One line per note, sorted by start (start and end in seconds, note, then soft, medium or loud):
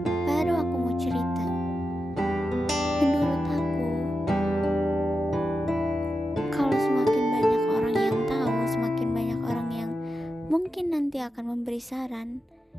0.05 2.13 F2 medium
0.05 1.47 F4 medium
0.41 2.13 C4 soft
1.10 2.12 F3 medium
1.47 2.18 G4 soft
2.16 4.26 E2 medium
2.16 4.26 G3 medium
2.16 2.51 D4 medium
2.16 3.57 G4 medium
2.51 2.69 B3 soft
2.69 4.27 D4 soft
3.22 4.32 E3 medium
3.58 4.29 E4 medium
4.27 6.37 E2 medium
4.27 6.37 G3 medium
4.27 4.63 D4 medium
4.27 5.67 G4 medium
4.63 6.37 D4 medium
5.33 6.36 E3 medium
5.68 6.37 E4 medium
6.36 7.41 D3 medium
6.36 8.41 D4 medium
6.36 6.71 F4 soft
6.72 7.06 G4 medium
7.07 7.41 A4 loud
7.41 7.76 F3 medium
7.41 7.94 A4 loud
7.76 8.10 E3 medium
7.95 8.11 G4 loud
8.11 8.46 D3 medium
8.11 8.46 F4 medium
8.45 9.50 C3 medium
8.45 10.51 E4 medium
9.50 10.51 E3 medium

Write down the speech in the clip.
baru aku mau cerita. Menurut aku kalau semakin banyak orang yang tahu semakin banyak orang yang mungkin nanti akan memberi saran